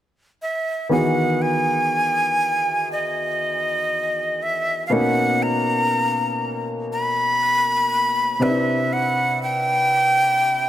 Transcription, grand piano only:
0.89 4.87 D#3 medium
0.89 4.86 E3 medium
0.89 4.87 B3 medium
0.89 4.87 F#4 medium
0.89 4.88 G#4 medium
4.90 8.36 B2 medium
4.90 8.38 A#3 medium
4.90 8.37 B3 medium
4.90 8.37 C#4 medium
4.90 8.37 D#4 medium
8.39 10.69 C3 medium
8.39 10.69 C4 medium
8.39 10.69 D4 medium
8.39 8.49 D#4 soft
8.39 10.69 B4 medium
8.48 10.69 E4 medium

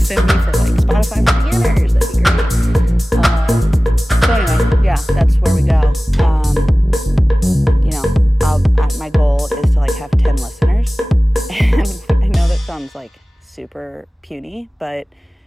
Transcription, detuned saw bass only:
0.17 0.27 A#1 medium
0.29 0.39 F2 loud
0.54 0.64 A#1 medium
0.66 0.76 A#1 medium
0.78 0.88 A#1 loud
0.91 1.00 A#1 medium
1.15 1.25 A#1 medium
1.27 1.37 A#1 loud
1.52 1.62 A#2 loud
1.64 1.74 G#1 medium
1.77 1.86 A#1 loud
1.89 1.99 A#1 medium
2.14 2.23 A#1 medium
2.26 2.36 F2 loud
2.50 2.60 A#1 loud
2.63 2.72 A#1 medium
2.75 2.85 A#1 loud
2.88 2.97 A#1 medium
3.12 3.22 A#1 medium
3.24 3.34 A#1 loud
3.49 3.59 A#2 medium
3.61 3.71 G#1 medium
3.73 3.83 A#1 loud
3.86 3.95 A#1 medium
4.10 4.20 A#1 medium
4.23 4.32 F2 loud
4.47 4.57 A#1 loud
4.60 4.69 A#1 medium
4.72 4.82 F#1 loud
4.84 4.94 F#1 medium
5.09 5.18 F#1 medium
5.21 5.31 F#1 loud
5.46 5.55 F#2 medium
5.58 5.68 C#2 medium
5.70 5.80 F#1 loud
5.83 5.92 F#1 medium
6.07 6.17 F#1 medium
6.19 6.29 C#2 loud
6.44 6.54 F#1 medium
6.56 6.66 F#1 medium
6.68 6.78 F#1 loud
6.81 6.90 F#1 medium
7.06 7.15 F#1 medium
7.18 7.27 F#1 loud
7.42 7.52 F#2 medium
7.55 7.64 C#2 medium
7.67 7.77 F#1 loud
7.79 7.89 F#1 medium
8.04 8.13 F#1 medium
8.16 8.26 C#2 loud
8.41 8.50 F#1 medium
8.53 8.63 F#1 medium

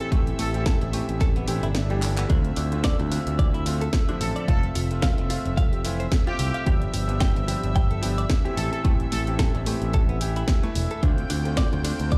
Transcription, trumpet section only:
0.40 0.49 A4 medium
0.55 0.62 A4 medium
4.21 4.31 A4 medium
4.36 4.44 A4 medium
4.48 4.71 A4 medium
6.28 6.67 G4 loud
8.57 8.67 A4 medium
8.72 8.80 A4 medium
9.12 9.22 A4 medium
9.27 9.35 A4 medium

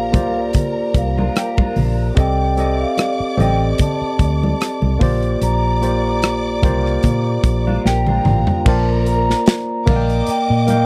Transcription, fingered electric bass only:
0.00 0.14 A#1 medium
0.14 0.80 C2 medium
0.94 1.28 C2 medium
1.76 2.10 A#1 medium
2.17 2.84 C2 medium
3.20 muted fingered electric bass stroke soft
3.39 3.72 A1 medium
4.01 muted fingered electric bass stroke soft
4.19 4.53 D2 medium
4.82 4.98 C2 medium
5.01 5.34 A#1 medium
5.41 6.59 A#1 medium
6.63 6.97 C2 medium
7.04 7.37 A#2 medium
7.44 7.77 A#1 medium
7.85 8.18 A#1 medium
8.26 8.44 A1 medium
8.66 9.32 A#1 loud
9.87 10.21 A#1 loud
10.28 muted fingered electric bass stroke soft
10.50 10.83 A#2 medium

